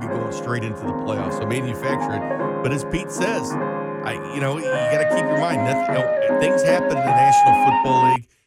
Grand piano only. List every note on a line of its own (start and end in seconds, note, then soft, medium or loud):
0.00 1.15 D#2 soft
0.00 0.80 A#2 soft
0.04 0.82 F3 soft
0.04 1.23 G#3 soft
0.08 1.23 C#4 soft
0.08 1.25 C5 soft
0.82 1.18 A#2 soft
0.82 1.21 D#3 soft
0.82 1.20 F3 soft
0.82 1.22 C4 soft
0.82 1.23 A#4 soft
1.17 2.36 D#2 soft
1.17 1.86 A#2 soft
1.22 1.87 F3 soft
1.22 2.38 G#3 soft
1.22 2.38 C#4 soft
1.29 2.38 C5 soft
1.82 1.94 C6 soft
1.87 2.37 A#2 soft
1.87 2.39 D#3 soft
1.87 2.38 F3 soft
1.87 2.40 C4 soft
1.87 2.40 A#4 soft
1.87 2.04 A#5 soft
2.01 2.17 G#5 soft
2.12 2.27 F5 soft
2.21 2.32 D#5 soft
2.30 2.43 C#5 soft
2.39 3.49 D#2 soft
2.39 3.14 A#2 soft
2.39 3.16 F3 soft
2.39 3.55 G#3 soft
2.39 3.56 C#4 soft
2.39 3.56 C5 medium
3.15 3.51 A#2 soft
3.15 3.55 D#3 soft
3.15 3.54 F3 soft
3.15 3.56 C4 soft
3.15 3.56 A#4 soft
3.50 4.69 D#2 medium
3.50 4.71 A#2 soft
3.55 4.72 F3 soft
3.55 4.73 G#3 soft
3.60 4.74 C#4 soft
3.60 4.75 C5 medium
4.72 5.06 D#2 medium
5.10 5.37 F3 soft
5.10 5.37 G#3 soft
5.10 5.37 C4 soft
5.10 5.37 C#4 soft
5.10 5.37 D#4 medium
5.49 5.76 F3 soft
5.49 5.76 G#3 soft
5.49 5.76 C4 soft
5.49 5.76 C#4 soft
5.49 5.76 D#4 soft
5.89 6.22 A#1 medium
6.29 6.54 F3 soft
6.29 6.54 G#3 soft
6.29 6.55 C4 soft
6.29 6.54 C#4 soft
6.29 6.55 D#4 medium
6.68 6.93 F3 soft
6.68 6.93 G#3 soft
6.68 6.93 C4 soft
6.68 6.93 C#4 soft
6.68 6.94 D#4 soft
7.07 7.40 A#1 medium
7.46 7.71 F3 soft
7.46 7.71 G#3 soft
7.46 7.71 C4 soft
7.46 7.71 C#4 soft
7.46 7.71 D#4 medium
7.84 8.10 F3 soft
7.84 8.10 G#3 soft
7.84 8.10 C4 soft
7.84 8.10 C#4 soft
7.84 8.10 D#4 soft